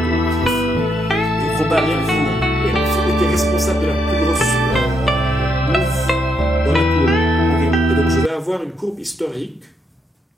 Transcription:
Already playing: fingered electric bass E2, grand piano E3 B3, tonewheel organ G4 E5 B5 E6, clean electric guitar A4
0.10 grand piano E3
0.42 fingered electric bass G1, grand piano B3
0.46 clean electric guitar B4
0.75 fingered electric bass A1, grand piano A3, tonewheel organ A4 A5
1.10 grand piano E4, clean electric guitar A4
1.43 grand piano A3
1.75 grand piano E4, clean electric guitar G4
2.08 grand piano A3, clean electric guitar F#4
2.39 fingered electric bass C2, grand piano E4, clean electric guitar F#4
2.71 fingered electric bass D2, grand piano D3, tonewheel organ G4 D5 A5 D6
2.76 clean electric guitar G4
3.06 grand piano A3
3.39 grand piano D4
3.71 grand piano A3
4.06 grand piano D4
4.39 fingered electric bass B1, grand piano A3, clean electric guitar A4
4.72 fingered electric bass C2, grand piano C3, tonewheel organ C5 E5 G5 E6, clean electric guitar C5
5.06 grand piano G3, clean electric guitar D5
5.39 grand piano G4
5.71 grand piano G3, clean electric guitar E5
6.05 grand piano E4
6.09 clean electric guitar C5
6.39 fingered electric bass D2, grand piano G3
6.71 fingered electric bass E2, grand piano E3
6.75 clean electric guitar B4
7.04 grand piano B3
7.08 clean electric guitar A4
7.38 grand piano E3
7.70 grand piano B3, clean electric guitar G4
8.04 grand piano E3

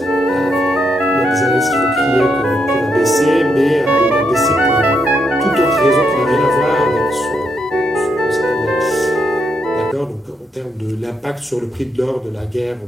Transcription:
0.02 bassoon F#2, french horn C#4, clarinet A4, oboe A5, flute A5
0.29 clarinet B4, flute B5
0.50 clarinet C#5, oboe A5, flute C#6
0.76 clarinet D#5, flute D#6
0.98 french horn C#4, clarinet E5, oboe G#5, flute E6
1.24 clarinet F#5, flute F#6
1.47 bassoon D#2, french horn D#4, oboe F#5
1.72 french horn C#4, clarinet E5, flute E6
1.96 bassoon C#2, french horn C#4, clarinet F5, flute F6
2.20 clarinet C#5, flute C#6
2.44 bassoon F2, french horn C#4, clarinet B4, oboe G#5, flute B5
2.68 clarinet C#5, flute C#6
2.91 bassoon F#2, french horn D#4, clarinet A4, flute A5, oboe A5
3.15 french horn C#4
3.39 french horn C#4, oboe A5
3.86 bassoon C#2, french horn C#4, clarinet C#5, oboe A5, flute C#6
3.98 french horn E4, oboe C#6
4.10 french horn C#4, clarinet D5, oboe A5, flute D6
4.21 french horn E4, oboe C#6
4.33 french horn C#4, clarinet E5, oboe A5, flute E6
4.45 french horn E4, oboe C#6
4.57 french horn C#4, clarinet F#5, oboe A5, flute F#6
4.69 french horn E4, oboe C#6
4.80 french horn C#4, clarinet E5, oboe A5, flute E6
4.92 french horn E4, oboe C#6
5.05 french horn C#4, clarinet G#5, oboe A5, flute G#6
5.15 oboe C#6
5.19 french horn E4
5.27 french horn C#4, clarinet F#5, oboe A5, flute F#6
5.40 french horn E4, oboe C#6
5.53 french horn C#4, clarinet E5, oboe A5, flute E6
5.66 french horn E4, oboe C#6
5.77 bassoon D2, french horn A4, clarinet D5, oboe A5, flute D6
5.90 french horn F#4, oboe B5
6.02 french horn A4, clarinet C#5, oboe A5, flute C#6
6.14 french horn F#4, oboe B5
6.26 french horn A4, clarinet B4, oboe A5, flute B5
6.37 french horn F#4, oboe B5
6.49 french horn A4, oboe A5
6.62 french horn F#4, oboe B5
6.74 french horn A4, oboe A5
6.86 french horn F#4, oboe B5
6.97 french horn A4, oboe A5
7.09 french horn F#4, oboe B5
7.21 french horn A4, oboe A5
7.34 french horn F#4, oboe B5
7.45 french horn A4, oboe A5
7.58 french horn F#4, oboe B5
7.70 bassoon D#2, french horn F#4, clarinet F#4, flute F#5, oboe A5
7.94 clarinet G#4, flute G#5
8.17 french horn F#4, clarinet A4, oboe A5, flute A5
8.42 clarinet B4, flute B5
8.66 french horn F#4, clarinet C5, oboe A5, flute C6
8.91 clarinet A4, flute A5
9.15 clarinet G#4, flute G#5
9.38 clarinet F#4, flute F#5
9.63 bassoon E2, french horn E4, clarinet A4, flute A5, oboe B5

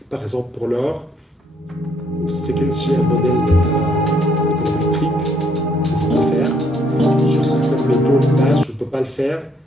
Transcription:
1.37 string machine F2 D#3 G#4, cabasa
1.69 cabasa
1.84 cabasa
1.98 cabasa
2.28 cabasa
2.43 cabasa
2.58 cabasa
2.87 cabasa
3.03 cabasa
3.17 cabasa
3.47 cabasa
3.62 cabasa
3.77 cabasa
4.06 cabasa
4.21 cabasa
4.36 cabasa
4.66 cabasa
4.81 cabasa
4.96 cabasa
5.25 cabasa
5.40 cabasa
5.55 cabasa
5.85 cabasa
6.00 cabasa
6.10 string machine C3 D#3 A#3, fm electric piano A#3 D4
6.15 fm electric piano D#4 G4, cabasa
6.45 cabasa
6.59 cabasa
6.74 cabasa
7.00 fm electric piano A#3 D4, cabasa
7.04 fm electric piano D#4 G4
7.18 cabasa
7.33 cabasa
7.63 cabasa
7.78 cabasa
7.93 cabasa
8.22 cabasa
8.37 cabasa
8.47 fm electric piano A#3 D4
8.52 fm electric piano D#4 G4, cabasa

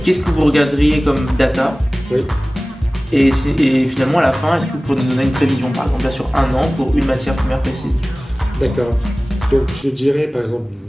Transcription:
0.02 acid bass G#3, open hi-hat, shaker
0.15 acid bass A#1, open hi-hat, shaker
0.27 acid bass G#2, kick, clap, closed hi-hat, shaker
0.40 acid bass A#2, snare, closed hi-hat
0.53 acid bass A#3, open hi-hat, low conga, shaker
0.66 acid bass G#3, closed hi-hat, shaker
0.78 acid bass A#2, kick, closed hi-hat, shaker
0.91 acid bass B2, snare, clap, closed hi-hat, low conga
1.03 acid bass A#2, kick, open hi-hat, shaker
1.17 acid bass A#1, snare, closed hi-hat, low conga, shaker
1.29 acid bass G#2, kick, clap, open hi-hat, shaker
1.42 acid bass A#2, closed hi-hat
1.54 acid bass A#3, snare, open hi-hat, shaker
1.67 acid bass G#3, closed hi-hat, shaker
1.80 acid bass A#2, kick, closed hi-hat, shaker
1.93 acid bass A#2, snare, closed hi-hat
2.05 acid bass G#3, open hi-hat, shaker
2.18 acid bass A#1, open hi-hat, shaker
2.30 acid bass G#2, kick, clap, closed hi-hat, shaker
2.44 acid bass A#2, snare, closed hi-hat
2.56 acid bass A#3, snare, open hi-hat, low conga, shaker
2.69 acid bass G#3, closed hi-hat, shaker
2.82 acid bass A#2, kick, closed hi-hat, shaker
2.94 acid bass B2, snare, clap, closed hi-hat
3.07 acid bass A#2, open hi-hat, shaker
3.20 acid bass A#1, snare, closed hi-hat, low conga, shaker
3.32 acid bass G#2, kick, clap, closed hi-hat, shaker
3.46 acid bass A#2
3.58 acid bass A#3, snare, open hi-hat, shaker
3.71 acid bass G#3, closed hi-hat, shaker
3.83 acid bass A#2, closed hi-hat, shaker
3.96 acid bass A#2, snare, closed hi-hat
4.09 acid bass G#3, open hi-hat, shaker
4.22 acid bass A#1, open hi-hat, shaker
4.34 acid bass G#2, clap, closed hi-hat, shaker
4.47 acid bass A#2, snare, closed hi-hat
4.60 acid bass A#3, open hi-hat, low conga, shaker
4.73 acid bass G#3, closed hi-hat, shaker
4.85 acid bass A#2, closed hi-hat, shaker
4.98 acid bass B2, snare, clap, closed hi-hat, low conga
5.10 acid bass A#2, snare, open hi-hat, shaker
5.24 acid bass A#1, snare, closed hi-hat, low conga, shaker
5.35 acid bass G#2, snare, clap, open hi-hat, shaker
5.49 acid bass A#2, snare, closed hi-hat
5.61 acid bass A#3, open hi-hat, shaker
5.74 acid bass G#3, snare, closed hi-hat, shaker
5.87 acid bass A#2, kick, closed hi-hat, crash, shaker
6.00 acid bass F3, snare, closed hi-hat, shaker
6.12 acid bass A#2, open hi-hat
6.25 acid bass A#1, open hi-hat, shaker
6.37 acid bass G#3, kick, clap, closed hi-hat, shaker
6.51 acid bass A#1, snare, closed hi-hat, shaker
6.63 acid bass F3, snare, open hi-hat, low conga
6.76 acid bass A#3, closed hi-hat, shaker
6.88 acid bass A#3, kick, closed hi-hat, shaker
7.01 acid bass F3, snare, clap, closed hi-hat, shaker
7.14 acid bass A#2, open hi-hat
7.27 acid bass A#1, snare, closed hi-hat, low conga, shaker
7.39 acid bass G#3, kick, clap, closed hi-hat, shaker
7.52 acid bass A#1, shaker
7.65 acid bass F3, snare, open hi-hat
7.78 acid bass C#3, closed hi-hat, shaker
7.90 acid bass A#2, kick, closed hi-hat, shaker
8.03 acid bass F3, snare, closed hi-hat, shaker
8.15 acid bass A#2, open hi-hat
8.29 acid bass A#1, open hi-hat, shaker
8.41 acid bass G#3, kick, clap, closed hi-hat, shaker
8.54 acid bass A#1, snare, closed hi-hat, shaker
8.66 acid bass F3, open hi-hat, low conga
8.80 acid bass A#3, closed hi-hat, shaker
8.92 acid bass A#3, kick, closed hi-hat, shaker
9.05 acid bass F3, snare, clap, closed hi-hat, low conga, shaker
9.17 acid bass A#2, kick, open hi-hat
9.30 acid bass A#1, snare, closed hi-hat, low conga, shaker
9.43 acid bass G#3, kick, clap, open hi-hat, shaker
9.56 acid bass A#1, closed hi-hat, shaker
9.68 acid bass F3, snare, open hi-hat

